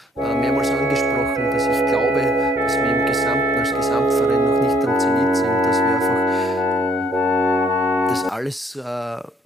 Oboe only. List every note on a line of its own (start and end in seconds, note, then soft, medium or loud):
0.19 0.76 E5 soft
0.77 1.35 E5 soft
1.35 1.95 E5 soft
1.97 2.56 E5 soft
2.57 3.14 E5 soft
3.16 3.71 E5 soft
3.72 4.28 E5 soft
4.28 4.85 E5 soft
4.87 5.43 F#5 soft
5.44 5.99 F#5 soft
6.01 6.39 F#5 soft
6.56 7.11 F#5 soft
7.12 7.67 F#5 medium
7.69 8.22 F#5 soft
8.23 8.29 F#5 medium